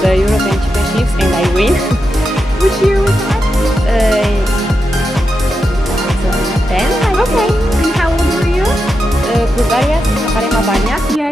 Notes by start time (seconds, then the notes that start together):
Already playing: F4
0.05 C#2 C#3 F3 G#3 C#4 F4 G#4 C#5 F5 F6, kick, tambourine
0.17 tambourine
0.28 C#2, open hi-hat, ride
0.40 G#3 C#4 F4 C#5 F5 F6, tambourine
0.51 C#2, kick, clap, tambourine
0.63 tambourine
0.74 C#2 G#3 C#4 F4 C#5 F5 F6, open hi-hat, ride
0.86 tambourine
0.98 C#2 G#3 C#4 F4 C#5 F5 F6, kick, tambourine
1.10 tambourine
1.21 C#2 G#3 C#4 F4 C#5 G#5 G#6, open hi-hat, ride
1.33 tambourine
1.44 C#2, kick, clap, tambourine
1.56 G#3 C#4 F4 C#5 D#5 D#6, tambourine
1.67 C#2, open hi-hat, ride
1.79 cross-stick, tambourine
1.91 G#1 C3 D#3 G#3 A#3 C4 D#4 A#4 D#5 D#6, kick, tambourine
2.02 tambourine
2.14 G#1, open hi-hat, ride
2.26 G#3 C4 D#4 A#4 D#5 D#6, tambourine
2.37 G#1, kick, clap, tambourine
2.49 tambourine
2.60 G#1 G#3 C4 D#4 A#4 D#5 D#6, open hi-hat, ride
2.72 tambourine
2.84 G#1 G#3 C4 D#4 A#4 D#5 D#6, kick, tambourine
2.96 tambourine
3.07 G#2 G#3 C4 D#4 A#4 F5 F6, clap, open hi-hat, ride
3.19 tambourine
3.30 G#1, kick, clap, tambourine
3.42 G#3 C4 D#4 A#4 C5 C6, tambourine
3.53 G#1, open hi-hat, ride
3.65 cross-stick, tambourine
3.77 F1 C3 F3 G#3 C4 F4 G#4 C5 F5 F6, kick, tambourine
3.89 tambourine
4.00 F1, open hi-hat, ride
4.12 G#3 C4 F4 C5 F5 F6, tambourine
4.23 F1, kick, clap, tambourine
4.35 tambourine
4.46 F1 G#3 C4 F4 C5 F5 F6, open hi-hat, ride
4.58 tambourine
4.70 F1 G#3 C4 F4 C5 F5 F6, kick, tambourine
4.82 tambourine
4.93 F1 G#3 C4 F4 C5 G5 G6, open hi-hat, ride
5.05 tambourine
5.16 F1, kick, clap, tambourine
5.28 G#3 C4 F4 C5 D#5 D#6, tambourine
5.39 F1, open hi-hat, ride
5.51 cross-stick, tambourine
5.63 D#1 D#3 G3 A#3 D#4 F4 G4 A#4 F5 F6, kick, tambourine
5.75 tambourine
5.86 D#1, open hi-hat, ride
5.98 G3 D#4 F4 A#4 F5 F6, tambourine
6.09 D#1, kick, clap, tambourine
6.21 tambourine
6.32 D#1 G3 D#4 F4 A#4 F5 F6, open hi-hat, ride
6.44 tambourine
6.56 D#1 G3 D#4 F4 A#4 F5 F6, kick, tambourine
6.68 tambourine
6.79 D#1 G3 D#4 F4 A#4 G5 G6, clap, open hi-hat, ride
6.91 tambourine
7.02 D#1, kick, clap, tambourine
7.14 G3 D#4 F4 A#4 D#5 D#6, tambourine
7.26 D#1, open hi-hat, ride
7.37 cross-stick, tambourine
7.49 C#2 C#3 F3 G#3 C#4 F4 G#4 C#5 F5 F6, kick, tambourine
7.61 tambourine
7.72 C#2, open hi-hat, ride
7.84 G#3 C#4 F4 C#5 F5 F6, tambourine
7.95 C#2, kick, clap, tambourine
8.07 tambourine
8.19 C#2 G#3 C#4 F4 C#5 F5 F6, open hi-hat, ride
8.30 tambourine
8.42 C#2 G#3 C#4 F4 C#5 F5 F6, kick, tambourine
8.54 tambourine
8.65 C#2 G#3 C#4 F4 C#5 G#5 G#6, open hi-hat, ride
8.77 tambourine
8.88 C#2, kick, clap, tambourine
9.00 G#3 C#4 F4 C#5 D#5 D#6, tambourine
9.12 C#2, open hi-hat, ride
9.23 cross-stick, tambourine
9.35 G#1 C3 D#3 G#3 A#3 C4 D#4 A#4 D#5 D#6, kick, tambourine
9.47 tambourine
9.58 G#1, open hi-hat, ride
9.70 G#3 C4 D#4 A#4 D#5 D#6, tambourine
9.81 G#1, kick, clap, tambourine
9.93 tambourine
10.05 G#1 G#3 C4 D#4 A#4 D#5 D#6, open hi-hat, ride
10.16 cross-stick, tambourine
10.28 D#1 A#2 G3 A#3 D#4 G4 A#4 D#5 D#6, tambourine
10.40 tambourine
10.51 D#1 G3 A#3 D#4 A#4 F5 F6, snare, open hi-hat, ride
10.63 tambourine
10.74 D#1, snare, clap, tambourine
10.86 G3 A#3 D#4 A#4 C#5 C#6, snare
10.98 D#1, open hi-hat, ride
11.09 snare, tambourine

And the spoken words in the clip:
the European Championships and I win. Which year was that? uh, in 2010, I Okay. think. And how old were you? Uh, Bulgaria, Sapareva Bania, Yeah,